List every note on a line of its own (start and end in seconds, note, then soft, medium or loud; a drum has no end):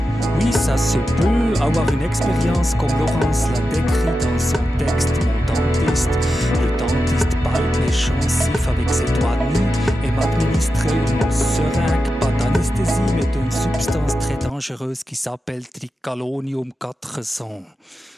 0.00 3.84 C#3 medium
0.00 3.84 G#3 medium
0.00 3.84 A3 medium
0.00 0.20 B3 medium
0.00 14.50 B3 medium
0.00 0.21 C#4 medium
0.00 0.22 E4 medium
0.00 14.50 E4 medium
0.00 0.24 G#4 loud
0.08 0.49 A1 loud
0.20 0.51 B3 medium
0.20 0.51 C#4 medium
0.20 0.52 E4 medium
0.20 shaker medium
0.24 0.53 G#4 medium
0.41 closed hi-hat medium
0.41 shaker soft
0.54 0.99 A1 medium
0.54 0.69 B3 loud
0.54 0.70 C#4 medium
0.54 0.70 E4 medium
0.54 0.71 G#4 loud
0.54 kick loud
0.54 cross-stick loud
0.54 closed hi-hat soft
0.54 shaker soft
0.72 0.80 B3 medium
0.72 0.81 C#4 medium
0.72 0.81 E4 medium
0.72 0.82 G#4 loud
0.89 shaker medium
1.08 1.18 E1 medium
1.08 closed hi-hat medium
1.08 shaker soft
1.18 2.16 B3 medium
1.18 2.18 C#4 medium
1.18 kick loud
1.18 closed hi-hat soft
1.22 2.19 E4 medium
1.22 2.20 G#4 loud
1.22 shaker soft
1.41 cross-stick soft
1.55 2.00 A1 loud
1.55 shaker medium
1.74 closed hi-hat medium
1.74 shaker soft
1.88 kick loud
1.88 cross-stick loud
1.88 closed hi-hat soft
1.88 shaker soft
2.08 2.49 A1 medium
2.20 2.84 B3 medium
2.20 2.85 C#4 medium
2.20 2.86 E4 medium
2.20 2.86 G#4 medium
2.20 low woodblock medium
2.20 shaker medium
2.41 closed hi-hat medium
2.41 shaker soft
2.55 kick loud
2.55 closed hi-hat soft
2.55 shaker soft
2.74 3.16 A1 loud
2.86 3.17 B3 medium
2.86 3.18 C#4 medium
2.86 3.18 E4 medium
2.86 shaker medium
2.90 3.19 G#4 medium
3.07 closed hi-hat medium
3.07 low woodblock medium
3.07 shaker soft
3.19 3.66 A1 medium
3.19 3.35 B3 medium
3.19 3.36 C#4 medium
3.19 3.36 E4 medium
3.19 kick loud
3.19 cross-stick loud
3.19 closed hi-hat soft
3.19 shaker soft
3.23 3.37 G#4 loud
3.39 3.47 B3 medium
3.39 3.47 C#4 medium
3.39 3.48 E4 medium
3.43 3.49 G#4 loud
3.55 shaker medium
3.74 3.85 E1 medium
3.74 closed hi-hat medium
3.74 shaker soft
3.84 4.83 B3 medium
3.84 4.84 D4 medium
3.88 9.17 D3 medium
3.88 9.18 E3 medium
3.88 14.50 A3 medium
3.88 4.85 F#4 medium
3.88 4.87 A4 loud
3.88 kick loud
3.88 closed hi-hat soft
3.88 shaker soft
4.07 low woodblock medium
4.21 4.66 E1 loud
4.21 shaker medium
4.41 closed hi-hat soft
4.41 shaker soft
4.55 kick loud
4.55 cross-stick loud
4.55 closed hi-hat soft
4.55 shaker soft
4.74 5.16 E1 loud
4.86 5.51 B3 medium
4.86 5.52 D4 medium
4.86 5.52 F#4 medium
4.86 5.53 A4 medium
4.86 low woodblock medium
4.86 shaker medium
5.07 closed hi-hat medium
5.07 shaker soft
5.21 kick loud
5.21 closed hi-hat soft
5.21 shaker soft
5.41 5.82 E1 loud
5.52 5.84 B3 medium
5.52 5.84 D4 medium
5.52 5.85 F#4 medium
5.52 shaker medium
5.57 5.86 A4 medium
5.74 closed hi-hat medium
5.74 shaker soft
5.86 6.33 E1 medium
5.86 6.02 B3 medium
5.86 6.02 D4 medium
5.86 6.03 F#4 medium
5.86 6.03 A4 loud
5.86 kick loud
5.86 cross-stick loud
5.86 closed hi-hat soft
5.86 shaker soft
6.05 6.13 B3 medium
6.05 6.14 D4 medium
6.05 6.14 F#4 medium
6.05 6.15 A4 loud
6.22 shaker medium
6.41 6.51 B1 medium
6.41 closed hi-hat medium
6.41 shaker soft
6.51 7.49 B3 medium
6.51 7.51 D4 medium
6.51 kick loud
6.55 7.52 F#4 medium
6.55 7.53 A4 loud
6.55 closed hi-hat soft
6.55 shaker soft
6.74 cross-stick soft
6.88 7.32 E1 loud
6.88 shaker medium
7.07 closed hi-hat medium
7.07 shaker soft
7.21 kick loud
7.21 cross-stick loud
7.21 closed hi-hat soft
7.21 shaker soft
7.40 7.82 E1 medium
7.53 8.18 B3 medium
7.53 8.18 D4 medium
7.53 8.19 F#4 medium
7.53 8.20 A4 medium
7.53 low woodblock medium
7.53 shaker medium
7.74 closed hi-hat medium
7.74 shaker soft
7.88 kick loud
7.88 closed hi-hat soft
7.88 shaker soft
8.07 8.49 E1 loud
8.22 shaker medium
8.40 closed hi-hat medium
8.40 low woodblock medium
8.40 shaker soft
8.54 8.99 E1 medium
8.54 kick loud
8.54 cross-stick medium
8.54 closed hi-hat soft
8.54 shaker soft
8.86 9.16 B3 medium
8.86 9.18 D4 medium
8.86 9.18 F#4 medium
8.86 9.19 A4 medium
8.86 shaker medium
9.07 9.18 B1 medium
9.07 closed hi-hat medium
9.07 shaker soft
9.17 14.50 C#3 medium
9.17 14.50 G#3 medium
9.17 10.16 B3 medium
9.17 10.17 C#4 medium
9.17 kick loud
9.17 closed hi-hat soft
9.21 10.19 E4 medium
9.21 10.20 G#4 loud
9.21 shaker soft
9.40 low woodblock medium
9.55 9.99 A1 medium
9.55 high bongo loud
9.55 shaker medium
9.74 closed hi-hat medium
9.74 shaker soft
9.88 kick loud
9.88 cross-stick loud
9.88 closed hi-hat soft
9.88 shaker soft
10.07 10.49 A1 medium
10.19 10.84 B3 medium
10.19 10.85 C#4 medium
10.19 10.86 E4 medium
10.19 low woodblock medium
10.19 shaker medium
10.24 10.86 G#4 medium
10.40 closed hi-hat medium
10.40 high bongo medium
10.40 shaker soft
10.54 kick loud
10.54 closed hi-hat soft
10.54 shaker soft
10.74 11.16 A1 loud
10.86 11.17 B3 medium
10.86 11.18 C#4 medium
10.86 11.18 E4 medium
10.86 11.19 G#4 medium
10.86 shaker medium
11.07 closed hi-hat soft
11.07 shaker soft
11.19 11.66 A1 medium
11.19 11.35 B3 loud
11.19 11.36 C#4 medium
11.19 11.36 E4 medium
11.19 11.37 G#4 loud
11.19 kick loud
11.19 cross-stick medium
11.19 closed hi-hat soft
11.19 shaker soft
11.39 11.47 B3 medium
11.39 11.47 C#4 medium
11.39 11.48 E4 medium
11.39 high bongo loud
11.43 11.49 G#4 loud
11.55 shaker medium
11.74 11.85 E1 medium
11.74 closed hi-hat medium
11.74 shaker soft
11.84 12.83 B3 medium
11.84 12.84 C#4 medium
11.84 kick loud
11.84 closed hi-hat soft
11.88 12.86 E4 medium
11.88 12.87 G#4 loud
11.88 shaker soft
12.08 cross-stick soft
12.22 12.66 A1 loud
12.22 high bongo medium
12.22 shaker medium
12.41 closed hi-hat medium
12.41 shaker soft
12.55 kick loud
12.55 cross-stick loud
12.55 closed hi-hat soft
12.55 shaker soft
12.74 13.16 A1 medium
12.86 13.51 B3 medium
12.86 13.51 C#4 medium
12.86 13.52 E4 medium
12.86 low woodblock medium
12.86 shaker medium
12.90 13.53 G#4 medium
13.08 closed hi-hat medium
13.08 high bongo medium
13.08 shaker soft
13.21 kick loud
13.21 closed hi-hat soft
13.21 shaker soft
13.41 13.82 A1 loud
13.53 13.84 B3 medium
13.53 13.84 C#4 medium
13.53 13.85 E4 medium
13.53 shaker medium
13.57 13.86 G#4 medium
13.74 closed hi-hat medium
13.74 low woodblock medium
13.74 shaker soft
13.87 14.33 A1 medium
13.87 14.02 B3 medium
13.87 14.03 C#4 medium
13.87 14.03 E4 medium
13.87 14.04 G#4 loud
13.87 kick loud
13.87 cross-stick medium
13.87 closed hi-hat soft
13.87 shaker soft
14.06 14.14 B3 medium
14.06 14.14 C#4 medium
14.06 14.15 E4 medium
14.06 14.16 G#4 loud
14.06 high bongo medium
14.22 shaker medium
14.41 14.50 E1 medium
14.41 closed hi-hat medium
14.41 shaker soft